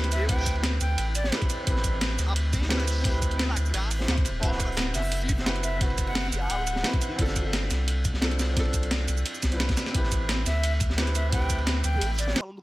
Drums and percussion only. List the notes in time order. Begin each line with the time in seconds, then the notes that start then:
0.04 closed hi-hat
0.12 closed hi-hat, ride, cabasa
0.29 kick, closed hi-hat, ride
0.38 ride
0.46 kick, closed hi-hat, ride, cabasa
0.55 ride
0.63 snare, closed hi-hat, ride
0.81 closed hi-hat, ride, cabasa
0.98 closed hi-hat, ride
1.15 closed hi-hat, ride, cabasa
1.24 snare
1.32 snare, closed hi-hat, ride
1.42 kick, closed hi-hat, ride
1.50 closed hi-hat, ride, cabasa
1.67 kick, closed hi-hat, ride
1.76 snare
1.84 kick, closed hi-hat, ride, cabasa
2.01 snare, closed hi-hat, ride
2.19 snare, closed hi-hat, ride, cabasa
2.36 closed hi-hat, ride
2.53 kick, closed hi-hat, ride, cabasa
2.62 snare
2.69 snare, closed hi-hat, ride
2.80 closed hi-hat
2.87 closed hi-hat, ride, cabasa
3.04 kick, closed hi-hat, ride
3.14 ride
3.22 kick, closed hi-hat, ride, cabasa
3.31 closed hi-hat, ride
3.39 snare, closed hi-hat, ride
3.56 closed hi-hat, ride, cabasa
3.66 cabasa
3.74 closed hi-hat, ride
3.91 closed hi-hat, ride, cabasa
4.00 snare
4.08 snare, closed hi-hat, ride
4.17 kick, closed hi-hat, ride
4.25 closed hi-hat, ride, cabasa
4.43 kick, closed hi-hat, ride
4.52 snare
4.59 kick, closed hi-hat, ride, cabasa
4.77 snare, closed hi-hat, ride
4.94 snare, closed hi-hat, ride, cabasa
5.11 closed hi-hat, ride
5.29 kick, closed hi-hat, ride, cabasa
5.38 snare
5.46 snare, closed hi-hat, ride
5.56 closed hi-hat
5.63 closed hi-hat, ride, cabasa
5.81 kick, closed hi-hat, ride
5.90 ride
5.98 kick, closed hi-hat, ride, cabasa
6.07 ride
6.15 snare, closed hi-hat, ride
6.32 closed hi-hat, ride, cabasa
6.50 closed hi-hat, ride
6.67 closed hi-hat, ride, cabasa
6.76 snare
6.83 snare, closed hi-hat, ride
6.93 kick, closed hi-hat, ride
7.02 closed hi-hat, ride, cabasa
7.18 kick, closed hi-hat, ride
7.28 snare
7.36 kick, closed hi-hat, ride, cabasa
7.53 snare, closed hi-hat, ride
7.71 snare, closed hi-hat, ride, cabasa
7.88 closed hi-hat, ride
8.05 kick, closed hi-hat, ride, cabasa
8.14 snare
8.22 snare, closed hi-hat, ride
8.31 closed hi-hat
8.39 snare, closed hi-hat, ride, cabasa
8.57 kick, snare, closed hi-hat, ride
8.65 ride
8.73 kick, closed hi-hat, ride, cabasa
8.83 closed hi-hat, ride
8.91 snare, closed hi-hat, ride
9.08 closed hi-hat, ride, cabasa
9.17 cabasa
9.26 closed hi-hat, ride
9.35 cabasa
9.42 kick, snare, closed hi-hat, ride, cabasa
9.52 closed hi-hat
9.60 snare, closed hi-hat, ride
9.69 kick, snare, closed hi-hat, ride
9.77 snare, closed hi-hat, cabasa
9.86 snare, ride
9.94 kick, closed hi-hat, ride
10.03 snare
10.12 kick, closed hi-hat, ride, cabasa
10.29 snare, closed hi-hat, ride
10.46 snare, closed hi-hat, ride, cabasa
10.63 closed hi-hat, ride
10.80 kick, closed hi-hat, ride, cabasa
10.90 snare
10.98 snare, closed hi-hat, ride
11.07 closed hi-hat
11.15 closed hi-hat, ride, cabasa
11.32 kick, closed hi-hat, ride
11.42 ride
11.50 kick, closed hi-hat, ride, cabasa
11.58 ride
11.67 snare, closed hi-hat, ride
11.84 closed hi-hat, ride, cabasa
12.01 closed hi-hat, ride
12.19 closed hi-hat, ride, cabasa
12.28 snare
12.36 snare, closed hi-hat, ride